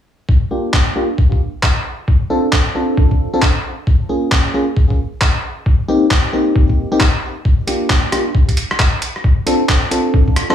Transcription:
0.29 kick loud
0.51 0.94 A#3 medium
0.51 0.94 D4 medium
0.51 0.94 F4 medium
0.51 0.94 G4 medium
0.73 kick loud
0.73 clap loud
0.96 1.08 A#3 medium
0.96 1.08 D4 medium
0.96 1.08 F4 medium
0.96 1.08 G4 medium
1.18 kick loud
1.32 kick medium
1.63 kick loud
1.63 clap loud
2.08 kick loud
2.30 2.47 C4 medium
2.30 2.47 D4 medium
2.30 2.47 F4 medium
2.30 2.47 A4 loud
2.53 kick loud
2.53 clap loud
2.75 3.30 C4 medium
2.75 3.30 D4 medium
2.75 3.30 F4 medium
2.75 3.30 A4 medium
2.97 kick loud
3.11 kick medium
3.33 3.41 C4 medium
3.33 3.41 D4 medium
3.33 3.41 F4 medium
3.33 3.41 A4 loud
3.42 kick loud
3.42 clap loud
3.87 kick loud
4.09 4.52 A#3 medium
4.09 4.52 C#4 medium
4.09 4.52 F4 medium
4.09 4.52 G#4 medium
4.32 kick loud
4.32 clap loud
4.54 4.66 A#3 medium
4.54 4.66 C#4 medium
4.54 4.66 F4 medium
4.54 4.66 G#4 medium
4.77 kick loud
4.90 kick medium
5.21 kick loud
5.21 clap loud
5.66 kick loud
5.88 6.05 A#3 medium
5.88 6.05 C4 medium
5.88 6.05 D#4 medium
5.88 6.05 G4 loud
6.11 kick loud
6.11 clap loud
6.33 6.89 A#3 medium
6.33 6.88 C4 medium
6.33 6.88 D#4 medium
6.33 6.89 G4 medium
6.56 kick loud
6.70 kick medium
6.92 6.99 A#3 medium
6.92 6.99 C4 medium
6.92 6.99 D#4 medium
6.92 6.99 G4 loud
7.00 kick loud
7.00 clap loud
7.45 kick loud
7.67 8.10 A#3 medium
7.67 8.10 D4 medium
7.67 8.10 F4 medium
7.67 8.10 G4 medium
7.67 closed hi-hat medium
7.90 kick loud
7.90 clap loud
8.12 8.24 A#3 medium
8.12 8.24 D4 medium
8.12 8.24 F4 medium
8.12 8.24 G4 medium
8.12 cross-stick medium
8.12 closed hi-hat loud
8.35 kick loud
8.49 kick medium
8.49 closed hi-hat medium
8.57 closed hi-hat loud
8.71 cross-stick medium
8.79 kick loud
8.79 clap loud
9.02 closed hi-hat loud
9.16 cross-stick soft
9.24 kick loud
9.46 9.64 C4 medium
9.46 9.63 D4 medium
9.46 9.64 F4 medium
9.46 9.64 A4 loud
9.46 closed hi-hat loud
9.69 kick loud
9.69 clap loud
9.91 10.47 C4 medium
9.91 10.47 D4 medium
9.91 10.47 F4 medium
9.91 10.47 A4 medium
9.91 closed hi-hat loud
10.14 kick loud
10.28 kick medium
10.36 cross-stick medium
10.36 closed hi-hat loud
10.50 10.54 C4 medium
10.50 10.54 D4 medium
10.50 10.54 F4 medium
10.50 10.54 A4 loud
10.50 cross-stick medium

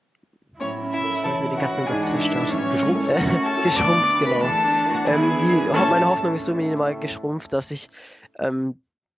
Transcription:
0.59 1.84 A2 soft
0.59 1.25 F#3 soft
0.59 0.68 C#4 soft
0.59 1.84 E4 soft
0.59 0.68 C#5 soft
0.82 1.16 C#4 soft
0.91 1.01 E4 soft
0.91 1.23 E5 medium
1.04 1.37 A4 soft
1.24 1.87 E3 soft
1.24 1.32 A4 soft
1.24 1.59 C#5 soft
1.24 1.32 A5 medium
1.46 1.79 E5 soft
1.56 1.89 F#4 soft
1.56 1.88 F#5 medium
1.67 1.88 C#5 soft
1.87 2.50 G#2 soft
1.87 2.52 E3 soft
1.87 2.52 D4 soft
1.87 2.04 G#4 soft
1.87 2.04 G#5 medium
2.03 2.22 F#4 soft
2.03 2.18 F#5 medium
2.10 2.43 D4 soft
2.19 2.51 E4 medium
2.19 2.50 E5 medium
2.31 2.50 E4 soft
2.31 2.50 B4 soft
2.50 3.13 A2 medium
2.50 2.82 F#3 soft
2.50 3.14 C#4 soft
2.50 3.13 C#4 medium
2.50 3.13 C#5 medium
2.73 3.07 C#4 soft
2.83 2.91 G#3 medium
2.94 3.13 E4 soft
2.94 3.13 A4 soft
3.14 3.77 F#2 medium
3.14 3.77 A3 soft
3.14 3.77 C#4 soft
3.14 3.48 F#4 medium
3.14 3.22 F#5 medium
3.37 3.70 C#4 soft
3.44 3.77 A4 medium
3.44 3.78 A5 medium
3.57 3.76 F#4 soft
3.57 3.76 A4 soft
3.77 4.40 D2 medium
3.77 5.09 A3 medium
3.77 4.43 B3 medium
3.77 4.25 D5 medium
3.77 4.25 D6 loud
4.00 4.34 D4 soft
4.21 4.40 F#4 soft
4.21 4.40 B4 medium
4.26 4.33 B4 medium
4.26 4.42 B5 medium
4.41 5.05 E2 medium
4.41 5.09 D4 medium
4.41 4.88 A4 medium
4.41 4.90 A5 medium
4.64 4.98 D4 medium
4.86 5.05 E4 soft
4.86 4.96 F#4 medium
4.86 5.05 B4 medium
4.93 5.08 F#5 medium
5.06 5.72 E2 medium
5.06 5.53 B3 medium
5.06 5.53 E4 medium
5.06 5.72 G#4 medium
5.06 5.74 G#5 medium
5.29 5.65 D4 medium
5.53 5.72 E4 soft
5.53 5.72 B4 soft
5.73 6.10 A2 medium
5.73 6.10 A3 medium
5.73 6.11 A3 medium
5.73 6.10 C#4 medium
5.73 6.11 C#4 medium
5.73 6.11 E4 medium
5.73 6.10 A4 medium
5.73 6.11 E5 medium
5.73 6.11 A5 medium

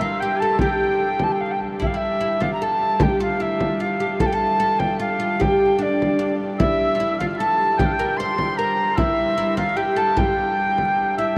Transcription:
0.00 1.80 G2 medium
0.00 0.21 F4 medium
0.00 0.17 E5 medium
0.00 0.21 F5 medium
0.00 frame drum medium
0.20 0.40 G4 medium
0.20 0.40 G5 medium
0.20 0.41 G5 medium
0.39 0.60 A4 medium
0.39 0.59 A5 medium
0.59 1.21 G4 medium
0.59 1.24 G5 medium
0.59 1.20 G5 medium
0.59 frame drum medium
1.00 frame drum soft
1.19 1.33 A5 medium
1.19 frame drum medium
1.31 1.42 G5 medium
1.40 1.52 F5 medium
1.40 frame drum soft
1.51 1.60 G5 medium
1.61 frame drum soft
1.80 6.58 G2 medium
1.80 1.93 E4 medium
1.80 1.88 E5 medium
1.80 frame drum medium
1.86 1.97 F5 medium
1.94 2.19 E4 medium
1.94 2.43 E5 medium
2.02 frame drum soft
2.21 2.40 E4 medium
2.21 frame drum soft
2.41 2.61 F4 medium
2.41 2.52 F5 medium
2.41 frame drum medium
2.53 2.63 A#5 medium
2.62 2.98 A4 medium
2.62 3.04 A5 medium
3.00 3.20 G4 medium
3.00 3.21 G5 medium
3.00 frame drum loud
3.20 3.41 F4 medium
3.20 3.42 F5 medium
3.20 frame drum soft
3.40 3.81 E4 medium
3.40 3.82 E5 medium
3.40 frame drum soft
3.60 frame drum medium
3.80 4.00 F4 medium
3.80 4.22 F5 medium
4.00 4.20 G4 medium
4.20 4.31 A4 medium
4.20 4.27 A5 medium
4.20 frame drum medium
4.25 4.35 G5 medium
4.33 4.58 A4 medium
4.33 4.80 A5 loud
4.41 frame drum soft
4.60 4.99 A4 medium
4.60 frame drum soft
4.78 4.99 G5 medium
4.78 frame drum medium
4.99 5.18 F4 medium
4.99 5.42 F5 medium
5.19 5.39 F4 medium
5.40 5.81 G4 medium
5.40 5.83 G5 loud
5.40 frame drum medium
5.79 6.18 D4 medium
5.79 6.34 D5 medium
6.02 frame drum medium
6.19 6.38 D4 medium
6.58 11.36 G2 medium
6.58 6.94 E4 medium
6.58 7.20 E5 medium
6.58 7.15 E5 medium
6.58 frame drum medium
6.81 frame drum soft
6.95 6.99 F4 medium
7.00 7.20 E4 medium
7.00 frame drum soft
7.19 7.40 F4 medium
7.19 7.37 F5 medium
7.19 7.25 F5 medium
7.19 frame drum medium
7.38 7.79 A4 medium
7.38 7.56 A5 medium
7.38 7.80 A5 medium
7.56 7.76 A5 medium
7.78 7.99 G4 medium
7.78 7.88 G5 medium
7.78 8.18 G5 medium
7.78 frame drum medium
7.86 7.94 F5 medium
7.93 8.20 G5 medium
7.99 8.20 A#4 medium
7.99 frame drum soft
8.16 8.58 C5 medium
8.16 8.56 C6 loud
8.16 8.36 C6 medium
8.16 frame drum soft
8.37 8.59 C6 medium
8.37 frame drum medium
8.57 8.97 A#4 medium
8.57 8.99 A#5 loud
8.57 8.98 A#5 medium
8.96 9.36 E4 medium
8.96 9.37 E5 medium
8.96 9.57 E5 loud
8.96 frame drum medium
9.17 frame drum soft
9.38 9.57 E4 medium
9.38 9.56 E5 medium
9.38 frame drum soft
9.57 9.76 F4 medium
9.57 9.77 F5 medium
9.57 9.79 F5 medium
9.57 frame drum medium
9.76 9.96 G4 medium
9.76 9.99 G5 medium
9.76 10.17 G5 medium
9.96 10.16 A4 medium
9.96 10.19 A5 medium
10.17 11.12 G4 medium
10.17 11.17 G5 loud
10.17 11.13 G5 medium
10.17 frame drum medium
10.38 frame drum soft
10.78 frame drum medium
10.98 frame drum soft
11.17 11.37 E4 medium
11.17 11.35 E5 medium
11.17 11.26 E5 medium
11.17 frame drum soft

